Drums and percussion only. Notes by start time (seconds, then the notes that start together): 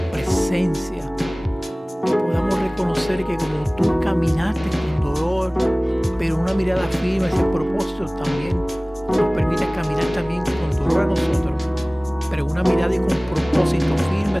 0.13 snare, shaker
0.30 kick, closed hi-hat, shaker
0.74 closed hi-hat, shaker
1.01 shaker
1.18 snare, closed hi-hat, shaker
1.45 kick
1.62 closed hi-hat, shaker
1.89 shaker
2.07 closed hi-hat, shaker
2.33 kick
2.51 snare, closed hi-hat, shaker
2.77 closed hi-hat, shaker
2.95 snare, closed hi-hat, shaker
3.39 snare, closed hi-hat, shaker
3.66 kick, shaker
3.83 kick, closed hi-hat, shaker
4.27 kick, closed hi-hat, shaker
4.54 snare, shaker
4.71 snare, closed hi-hat, shaker
4.98 kick
5.15 closed hi-hat, shaker
5.41 shaker
5.60 closed hi-hat, shaker
6.04 kick, closed hi-hat, shaker
6.30 shaker
6.47 closed hi-hat, shaker
6.76 snare
6.92 snare, closed hi-hat, shaker
7.19 snare, shaker
7.36 kick, closed hi-hat, shaker
7.80 closed hi-hat, shaker
8.07 shaker
8.24 snare, closed hi-hat, shaker
8.51 kick
8.69 closed hi-hat, shaker
8.95 shaker
9.13 closed hi-hat, shaker
9.39 kick
9.57 snare, closed hi-hat, shaker
9.83 closed hi-hat, shaker
10.01 snare, closed hi-hat, shaker
10.46 snare, closed hi-hat, shaker
10.72 kick, shaker
10.90 closed hi-hat, shaker
11.16 snare, closed hi-hat, shaker
11.34 kick, shaker
11.60 closed hi-hat, shaker
11.77 closed hi-hat, shaker
12.05 shaker
12.21 closed hi-hat, shaker
12.49 shaker
12.65 closed hi-hat, shaker
12.92 shaker
13.09 snare, closed hi-hat, shaker
13.36 snare, closed hi-hat, shaker
13.53 snare, closed hi-hat, shaker
13.80 snare, closed hi-hat, shaker
13.97 snare, closed hi-hat, shaker
14.24 snare, shaker